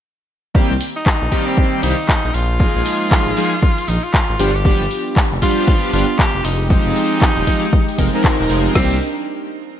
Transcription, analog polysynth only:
0.54 D#3 G3 A#3 C4 G4
1.31 D#3 G3 A#3 C4 G4
1.83 D#3 G3 A#3 C4 G4
2.59 F3 G#3 A#3 D#4 G#4
3.36 F3 G#3 A#3 D#4 G#4
4.39 F3 G3 B3 D4 G4
4.65 F3 G3 B3 D4 G4
5.42 F3 G3 B3 D4 G4
5.93 F3 G3 B3 D4 G4
6.69 F3 G#3 C4 D#4 G4
7.47 F3 G#3 C4 D#4 G4
7.98 F3 G#3 C4 D#4 A#4
8.13 F3 G#3 C4 D#4 A#4
8.74 D#3 G3 A#3 C4 G4

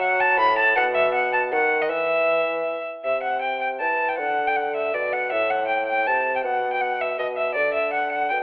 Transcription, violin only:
0.01 F#5
0.20 A5
0.40 B5
0.59 A5
0.76 F#5
0.95 E5
1.14 F#5
1.33 A5
1.53 F#5
1.82 D#5
1.91 E5
3.05 E5
3.23 F#5
3.42 G5
3.61 G5
3.80 A5
4.09 G5
4.18 F#5
4.47 G5
4.56 F#5
4.76 E5
4.94 D5
5.13 F#5
5.32 E5
5.50 F#5
5.68 G5
5.86 G5
6.07 A5
6.36 G5
6.44 F#5
6.73 G5
6.81 F#5
7.01 E5
7.19 D#5
7.37 E5
7.55 D5
7.74 E5
7.93 F#5
8.12 F#5
8.30 G5

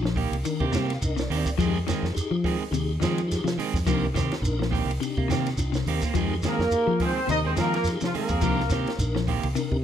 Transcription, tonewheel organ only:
0.44 D4 D#4 A#4
0.71 G5
0.88 F5
1.01 D4 D#4 A#4 D#5
1.16 D5
1.57 D#4 G4 G#4
2.14 D#4 G4 G#4
2.71 D#4 G4 G#4
3.27 D#4 G4 G#4
3.85 D4 D#4 A#4
4.42 D4 D#4 A#4
5.00 D4 D#4 G4
5.57 D4 D#4 F4
6.15 D#4 G4 G#4
6.72 D#4 G4 G#4
7.29 D#4 G4 A#4
7.86 D#4 G4 G#4
8.43 D4 D#4 A#4
8.99 D4 D#4 A#4
9.55 D4 D#4 A#4

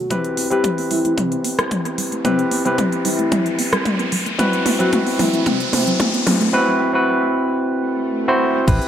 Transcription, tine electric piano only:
0.10 C4 E4 G4 B4
0.50 C4 E4 G4 B4
2.24 C4 E4 G4 B4
2.65 C4 E4 G4 B4
4.38 C4 E4 F#4 B4
4.79 C4 E4 F#4 B4
6.53 C4 E4 F#4 B4
6.93 C4 E4 F#4 B4
8.28 C4 E4 F#4 C5
8.67 C4 E4 G4 B4

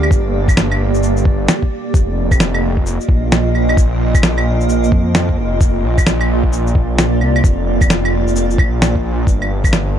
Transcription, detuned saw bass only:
0.11 G1
0.80 G1
0.94 G1
1.94 F1
3.09 A#1
4.92 F2
5.38 F1
5.60 F1
5.84 A#1
7.21 C2
7.44 F1
8.12 F1
8.27 F1
8.58 A#1
9.27 G1

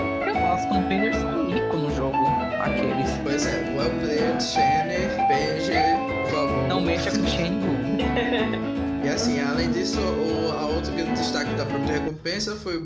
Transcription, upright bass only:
Already playing: F#2
0.21 muted upright bass stroke
0.36 E2
0.59 muted upright bass stroke
0.73 E2
0.98 muted upright bass stroke
1.12 C#2
1.36 muted upright bass stroke
1.51 A1
1.75 muted upright bass stroke
1.89 C#2
2.13 muted upright bass stroke
2.26 E1
2.50 muted upright bass stroke
2.65 B1
2.88 muted upright bass stroke
3.03 C#2
3.28 muted upright bass stroke
3.42 B1
3.66 muted upright bass stroke
3.81 B1
4.05 muted upright bass stroke
4.19 G#1
4.44 muted upright bass stroke
4.57 E1
4.82 muted upright bass stroke
4.95 B1
5.20 muted upright bass stroke
5.34 A1
5.57 muted upright bass stroke
5.72 E2
5.97 muted upright bass stroke
6.10 F#2
6.33 muted upright bass stroke
6.48 E2
6.72 muted upright bass stroke
6.85 E2
7.09 muted upright bass stroke
7.23 C#2
7.48 muted upright bass stroke
7.62 A1
7.86 muted upright bass stroke
8.00 C#2
8.24 muted upright bass stroke
8.39 A1
8.62 muted upright bass stroke
8.77 E2
9.01 muted upright bass stroke
9.16 F#2
9.40 muted upright bass stroke
9.54 C#2
9.79 muted upright bass stroke
9.93 D2
10.18 muted upright bass stroke
10.31 F#2
10.56 muted upright bass stroke
10.70 D2
10.93 muted upright bass stroke
11.08 G#1
11.31 muted upright bass stroke
11.45 A1
11.69 muted upright bass stroke
11.83 E2

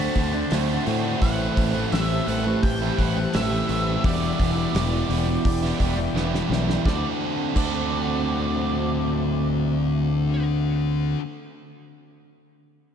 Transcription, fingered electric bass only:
0.16 D2
0.52 D2
0.87 A2
1.21 A1
1.57 A1
1.93 A1
2.27 A1
2.63 A1
2.98 A1
3.35 A1
3.69 A1
4.04 E1
4.39 E1
4.75 E1
5.09 E1
5.45 E1
5.80 E1
6.14 E1
6.50 B1
6.85 D2
7.56 D2

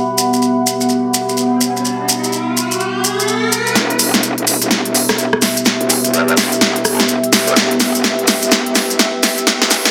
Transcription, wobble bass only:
3.75 E1
4.14 E1
4.38 E1
4.47 E1
4.62 E1
4.85 E1
5.18 E1
5.81 F#1
6.13 E2
6.37 E1
6.85 G1
7.09 E1
7.47 D2
7.56 E1
7.95 E1
8.19 E1
8.28 E1
8.43 E1
8.66 E1
8.99 E1
9.62 F#1

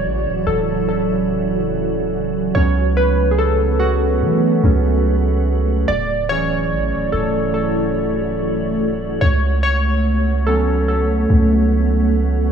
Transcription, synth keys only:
Already playing: C#3 E3 F#3 G#3 C#5 D5
0.47 A4
0.89 A4
2.55 F#3 B3 C#4 C#5
2.97 B4
3.31 G#4
3.38 A4
3.80 F#4
4.64 F#3 B3 C#4
5.88 D5
6.29 E3 F#3 C#4 G#4 C#5
7.12 A4
7.54 A4
9.21 C#5
9.63 C#5
10.47 F#3 B3 C#4 A4
10.88 A4

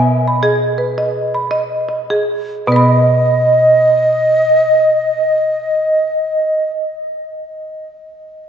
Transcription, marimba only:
Already playing: B2 G#5
0.28 B5
0.43 G#4 D#5
0.78 B4
0.98 D#5
1.35 B5
1.51 D#5
1.89 D#5
2.10 G#4
2.67 B2 B3
2.72 B4
2.76 B5

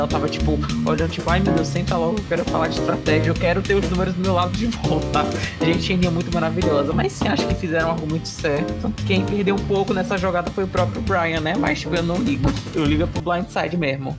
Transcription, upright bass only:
0.10 F2
0.39 D2
0.69 D#2
0.98 F2
1.28 D2
1.57 C#2
1.87 D#2
2.17 F2
2.47 A#1
2.76 C2
3.06 A1
3.36 A#1
3.65 C2
3.94 D2
4.14 muted upright bass stroke
4.24 G1
4.54 A1
4.64 F#1
4.74 D1
4.84 C2
5.13 G2
5.43 F2
5.73 E2
5.83 D2
5.93 B1
6.02 B2
6.32 A2
6.61 G2
6.91 D2
7.09 muted upright bass stroke
7.21 F#2
7.50 G2
7.79 C2
7.89 A#1
7.99 G1
8.10 A#1
8.27 muted upright bass stroke
8.39 A1
8.57 muted upright bass stroke
8.68 F1
8.98 G#1
9.27 A#1
9.58 D2
9.87 D#2
10.17 F2
10.35 muted upright bass stroke
10.47 G2
10.77 A2
10.87 G2
10.97 D#2
11.07 G2
11.36 F2
11.66 C2
11.96 A#1
12.26 A1
12.56 G1
12.86 F1
13.15 G1

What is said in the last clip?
Ela tava tipo, olhando, tipo, ai meu Deus, senta logo, eu quero falar de estratégia, eu quero ter os números do meu lado de volta. Gente, Shane é muito maravilhosa. Mas sim, acho que fizeram algo muito certo. Quem perdeu um pouco nessa jogada foi o próprio Brian, né? Mas, tipo, eu não ligo. Eu ligo pro blindside mesmo.